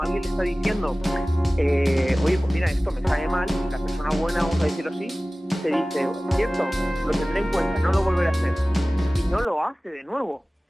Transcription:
0.00 0.20 D#1 medium
0.00 0.99 F#3 medium
0.00 1.00 C#4 medium
0.00 1.01 F4 medium
0.05 closed hi-hat soft
0.05 tambourine soft
0.23 1.23 D#1 medium
0.23 open hi-hat medium
0.23 tambourine medium
0.46 tambourine soft
0.63 snare loud
0.63 open hi-hat medium
0.63 tambourine soft
0.87 tambourine soft
1.02 3.01 F#3 medium
1.02 3.02 C#4 medium
1.02 open hi-hat medium
1.02 tambourine medium
1.06 3.04 F4 medium
1.06 snare loud
1.27 2.04 D#2 medium
1.27 tambourine soft
1.45 kick loud
1.45 open hi-hat medium
1.45 tambourine soft
1.68 tambourine soft
1.85 snare medium
1.85 open hi-hat medium
1.85 tambourine medium
1.96 snare medium
1.96 open hi-hat medium
2.08 2.68 C#2 medium
2.08 snare medium
2.08 open hi-hat medium
2.08 tambourine soft
2.17 snare medium
2.17 open hi-hat medium
2.26 snare loud
2.26 open hi-hat medium
2.26 tambourine soft
2.50 snare medium
2.50 tambourine soft
2.66 2.86 A#1 loud
2.66 kick medium
2.66 open hi-hat medium
2.66 tambourine medium
2.89 3.44 D#1 loud
2.89 tambourine soft
3.04 4.23 F#3 medium
3.04 4.24 C#4 medium
3.04 kick loud
3.04 open hi-hat medium
3.04 tambourine soft
3.10 4.25 F4 loud
3.30 tambourine soft
3.48 4.47 D#1 loud
3.48 snare loud
3.48 open hi-hat medium
3.48 tambourine medium
3.70 tambourine soft
3.88 open hi-hat medium
3.88 tambourine soft
4.10 snare medium
4.10 open hi-hat medium
4.10 tambourine soft
4.27 4.42 F#3 medium
4.27 4.42 C#4 medium
4.27 4.43 F4 medium
4.27 open hi-hat medium
4.27 tambourine medium
4.40 snare medium
4.40 open hi-hat medium
4.51 4.67 D#2 medium
4.51 snare medium
4.51 open hi-hat medium
4.51 tambourine soft
4.60 snare medium
4.60 open hi-hat medium
4.69 open hi-hat medium
4.69 tambourine medium
4.92 tambourine soft
5.09 open hi-hat medium
5.09 tambourine medium
5.32 tambourine soft
5.50 snare loud
5.50 open hi-hat medium
5.50 tambourine medium
5.71 6.26 F#3 medium
5.71 6.27 C#4 medium
5.71 6.27 F4 loud
5.71 tambourine soft
5.90 open hi-hat medium
5.90 tambourine medium
6.14 tambourine soft
6.29 9.45 C#3 medium
6.29 7.47 F#3 medium
6.29 9.45 F#3 medium
6.29 9.45 A#3 medium
6.29 7.49 C#4 medium
6.29 9.45 D#4 medium
6.29 kick loud
6.29 open hi-hat medium
6.29 tambourine medium
6.34 7.50 F4 medium
6.34 7.17 C5 loud
6.54 closed hi-hat soft
6.54 tambourine soft
6.72 7.71 D#1 medium
6.72 open hi-hat medium
6.72 tambourine loud
6.95 tambourine soft
7.13 7.95 A#4 medium
7.13 snare loud
7.13 open hi-hat medium
7.13 tambourine soft
7.35 tambourine soft
7.50 9.45 F#3 medium
7.50 9.45 C#4 medium
7.50 open hi-hat medium
7.50 tambourine medium
7.56 9.45 F4 medium
7.76 8.53 D#2 medium
7.76 tambourine soft
7.93 8.72 C#5 loud
7.93 kick loud
7.93 open hi-hat medium
7.93 tambourine soft
8.17 tambourine soft
8.34 open hi-hat medium
8.34 tambourine medium
8.56 9.17 C#2 loud
8.56 closed hi-hat soft
8.56 tambourine soft
8.75 snare loud
8.75 open hi-hat medium
8.75 tambourine soft
8.97 snare soft
8.97 tambourine soft
9.15 9.35 A#1 loud
9.15 kick medium
9.15 open hi-hat medium
9.15 tambourine medium
9.38 9.45 D#1 loud
9.38 tambourine soft

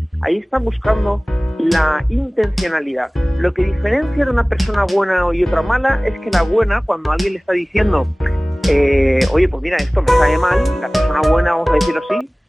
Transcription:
0.13 0.24 D#2 medium
0.56 0.79 A#1 medium
0.84 1.19 B1 loud
0.84 1.06 F#3 medium
0.84 1.06 D#4 medium
0.84 1.06 B4 loud
0.84 kick loud
1.28 1.51 B1 loud
1.28 1.68 F#3 medium
1.28 1.68 D#4 medium
1.28 1.68 B4 medium
1.28 kick medium
1.71 1.83 A#1 medium
1.71 1.98 F#3 medium
1.71 1.98 D#4 medium
1.71 1.98 B4 medium
1.71 kick medium
1.71 snare loud
2.00 2.23 B1 loud
2.00 kick loud
2.43 kick medium
2.43 cross-stick medium
2.58 snare loud
3.15 3.50 C#2 loud
3.15 3.37 E3 medium
3.15 3.37 C#4 medium
3.15 3.37 B4 loud
3.15 kick loud
3.58 3.93 C#2 medium
3.58 3.98 E3 medium
3.58 3.99 C#4 medium
3.58 3.99 B4 medium
3.58 kick medium
4.02 4.25 B1 medium
4.02 4.28 E3 medium
4.02 4.29 C#4 medium
4.02 4.29 B4 medium
4.31 4.66 C#2 loud
4.31 kick loud
4.60 kick medium
4.60 snare loud
4.74 4.86 C#2 medium
4.74 cross-stick loud
4.89 snare medium
5.18 5.41 F#1 medium
5.46 5.81 G#1 loud
5.46 5.67 G#3 medium
5.46 5.68 D#4 medium
5.46 5.68 B4 loud
5.46 kick loud
5.89 6.13 G#1 medium
5.89 6.29 G#3 medium
5.89 6.29 D#4 medium
5.89 6.29 B4 medium
5.89 kick medium
6.33 6.44 F#1 medium
6.33 6.59 G#3 medium
6.33 6.59 D#4 medium
6.33 6.60 B4 medium
6.33 kick medium
6.33 snare loud
6.62 6.85 G#1 loud
6.62 kick loud
7.05 kick medium
7.05 cross-stick loud
7.19 snare loud
7.77 8.12 D#2 loud
7.77 7.98 F#3 medium
7.77 7.98 D#4 medium
7.77 7.98 A#4 medium
7.77 kick loud
8.20 8.55 D#2 medium
8.20 8.60 F#3 medium
8.20 8.60 D#4 medium
8.20 8.60 A#4 medium
8.20 kick medium
8.63 8.87 C#2 medium
8.63 8.90 F#3 medium
8.63 8.90 D#4 medium
8.63 8.90 A#4 medium
8.63 kick loud
8.63 snare loud
8.92 9.27 D#2 loud
8.92 kick loud
9.21 kick medium
9.21 snare loud
9.36 9.47 D#2 medium
9.36 kick medium
9.50 kick medium
9.79 10.02 A#1 medium
9.79 snare medium
9.93 kick medium
10.07 10.43 B1 loud
10.07 10.29 F#3 medium
10.07 10.29 D#4 medium
10.07 10.29 B4 loud
10.07 10.20 B4 loud
10.07 kick loud
10.07 closed hi-hat medium
10.07 crash loud
10.51 10.74 B1 loud
10.51 10.91 F#3 medium
10.51 10.91 D#4 medium
10.51 10.91 B4 medium
10.51 10.63 C#5 medium
10.51 kick medium
10.65 closed hi-hat medium
10.94 11.06 A#1 loud
10.94 11.21 F#3 medium
10.94 11.21 D#4 medium
10.94 11.21 B4 medium
10.94 11.06 D#5 medium
10.94 kick loud
10.94 snare loud
11.23 11.46 B1 loud
11.23 11.35 D#5 medium
11.23 kick loud
11.23 closed hi-hat medium
11.66 11.78 B4 medium
11.66 kick loud
11.66 cross-stick loud
11.81 snare loud
11.81 closed hi-hat medium
12.10 12.21 D#5 medium

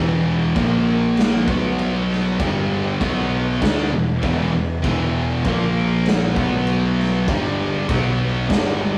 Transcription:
0.00 0.52 E1 loud
0.00 0.56 E2 medium
0.00 0.57 B2 medium
0.00 0.58 E3 loud
0.00 0.54 E4 medium
0.00 0.53 B4 medium
0.00 0.53 F#5 medium
0.55 1.43 A#1 loud
0.55 1.48 A#2 medium
0.55 1.48 F3 loud
0.55 1.47 A#3 medium
0.55 1.47 F4 medium
0.55 1.47 C5 medium
0.55 kick loud
0.55 crash medium
0.59 1.48 A#3 medium
1.17 snare loud
1.17 crash medium
1.47 2.35 B1 loud
1.47 2.39 B2 medium
1.47 2.40 F#3 medium
1.47 2.39 B3 medium
1.47 2.40 B3 medium
1.47 2.39 F#4 medium
1.47 2.39 B4 medium
1.47 kick loud
1.79 crash medium
2.12 snare soft
2.39 2.97 G1 loud
2.39 3.00 G2 medium
2.39 3.00 D3 medium
2.39 3.00 G3 medium
2.39 3.01 G3 loud
2.39 3.00 D4 medium
2.39 3.00 A4 medium
2.39 kick loud
2.39 crash medium
3.00 3.58 B1 loud
3.00 3.61 B2 medium
3.00 3.62 F#3 medium
3.00 3.61 B3 medium
3.00 3.62 B3 loud
3.00 3.61 F#4 medium
3.00 5.42 B4 medium
3.00 kick loud
3.00 crash medium
3.62 3.90 D2 medium
3.62 3.92 D3 medium
3.62 3.92 A3 loud
3.62 3.92 D4 loud
3.62 5.43 E4 medium
3.62 5.43 F#5 medium
3.62 kick loud
3.62 snare loud
3.62 crash medium
3.91 4.20 E1 medium
3.91 4.17 E2 medium
3.91 4.18 B2 medium
4.23 4.51 E1 loud
4.23 4.53 E2 medium
4.23 4.53 B2 loud
4.23 4.54 E3 loud
4.23 kick loud
4.23 crash medium
4.53 4.81 E1 medium
4.53 4.78 E2 medium
4.53 4.78 B2 medium
4.84 5.41 E1 loud
4.84 5.44 E2 medium
4.84 5.45 B2 loud
4.84 5.45 E3 loud
4.84 kick loud
4.84 crash medium
5.43 6.32 A#1 loud
5.43 6.36 A#2 loud
5.43 6.36 F3 medium
5.43 6.34 A#3 medium
5.43 6.35 F4 medium
5.43 6.34 C5 medium
5.43 kick loud
5.43 crash medium
5.47 6.37 A#3 medium
6.06 snare loud
6.06 crash medium
6.36 7.24 B1 loud
6.36 7.27 B2 medium
6.36 7.27 F#3 loud
6.36 7.27 B3 medium
6.36 7.28 B3 loud
6.36 7.27 F#4 medium
6.36 7.27 B4 medium
6.36 kick loud
6.67 crash medium
7.00 snare soft
7.27 7.85 G1 loud
7.27 7.87 G2 loud
7.27 7.88 D3 medium
7.27 7.88 G3 loud
7.27 7.89 G3 medium
7.27 7.89 D4 medium
7.27 7.89 A4 medium
7.27 kick loud
7.27 crash medium
7.87 8.46 B1 loud
7.87 8.49 B2 medium
7.87 8.49 F#3 medium
7.87 8.48 B3 medium
7.87 8.50 B3 loud
7.87 8.49 F#4 medium
7.87 8.48 B4 medium
7.87 kick loud
7.87 crash medium
8.49 8.97 G1 loud
8.49 8.97 G2 medium
8.49 8.97 D3 loud
8.49 8.97 G3 medium
8.49 8.97 G3 loud
8.49 8.97 D4 medium
8.49 8.97 A4 medium
8.49 kick loud
8.49 snare loud
8.49 crash medium

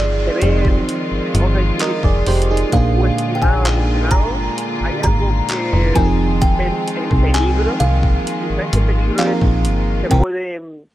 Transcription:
0.00 0.29 G1 medium
0.00 2.69 D#3 medium
0.00 2.68 F3 medium
0.00 5.92 G#3 medium
0.00 2.69 C4 medium
0.00 1.77 D#4 medium
0.00 10.07 F4 medium
0.00 1.81 G#4 medium
0.00 0.44 D5 medium
0.42 0.80 F1 loud
0.42 1.31 C5 medium
0.42 closed hi-hat medium
0.65 kick medium
0.89 closed hi-hat medium
1.11 1.20 G1 soft
1.34 1.72 G1 medium
1.34 closed hi-hat medium
1.79 2.03 A#4 medium
1.79 2.03 D#5 medium
1.79 clap loud
1.79 closed hi-hat medium
2.03 2.22 F1 medium
2.03 2.26 G#4 medium
2.03 2.26 D5 medium
2.03 kick medium
2.26 2.64 F1 medium
2.26 2.49 G4 medium
2.26 2.49 C5 medium
2.26 closed hi-hat medium
2.26 open hi-hat medium
2.42 closed hi-hat medium
2.51 2.94 D#4 medium
2.51 2.75 G#4 medium
2.57 closed hi-hat medium
2.72 3.10 A#1 loud
2.72 5.91 A#2 medium
2.72 5.92 D3 medium
2.72 5.92 A#3 medium
2.72 5.92 D4 medium
2.72 3.37 F5 loud
2.72 kick loud
2.72 closed hi-hat medium
2.76 5.93 G#4 medium
3.18 closed hi-hat medium
3.35 3.42 G5 medium
3.42 4.13 A#1 medium
3.42 4.13 G#5 loud
3.42 kick medium
3.65 clap loud
3.65 closed hi-hat medium
4.11 4.49 G1 loud
4.11 5.02 A#5 loud
4.11 kick loud
4.11 closed hi-hat medium
4.58 closed hi-hat medium
4.80 4.90 G#1 soft
5.03 5.41 G#1 loud
5.03 5.92 A#5 loud
5.03 kick medium
5.03 closed hi-hat medium
5.49 clap loud
5.49 closed hi-hat medium
5.73 5.92 F1 loud
5.94 6.71 F1 loud
5.94 10.07 D#3 medium
5.94 9.14 F3 medium
5.94 10.07 G#3 medium
5.94 7.78 C4 medium
5.94 9.15 C4 medium
5.94 9.15 D#4 medium
5.94 6.43 G#5 loud
5.94 kick medium
5.94 closed hi-hat medium
5.98 6.03 G4 medium
6.05 9.19 G#4 medium
6.42 7.37 G5 loud
6.42 kick loud
6.42 closed hi-hat medium
6.88 closed hi-hat medium
7.11 7.68 C2 medium
7.11 kick medium
7.34 7.77 G#5 loud
7.34 clap loud
7.34 closed hi-hat medium
7.80 8.18 C2 loud
7.80 10.09 A#3 medium
7.80 9.17 F5 loud
7.80 closed hi-hat medium
8.03 kick medium
8.27 closed hi-hat medium
8.50 8.59 G#1 medium
8.73 9.10 G#1 medium
8.73 closed hi-hat medium
9.18 10.11 F3 medium
9.18 10.10 C4 soft
9.18 10.12 D#4 soft
9.18 9.26 G#4 soft
9.18 10.14 F5 medium
9.18 clap loud
9.18 closed hi-hat medium
9.27 10.12 A#4 medium
9.41 9.67 A#1 medium
9.41 kick medium
9.65 10.03 G1 medium
9.65 closed hi-hat medium
10.10 10.24 C2 loud
10.10 10.24 C3 medium
10.10 10.24 E3 medium
10.10 10.24 A#3 medium
10.10 10.24 C4 medium
10.10 10.24 G4 medium
10.10 10.24 A#4 medium
10.10 10.24 G5 loud
10.10 kick loud
10.10 closed hi-hat medium

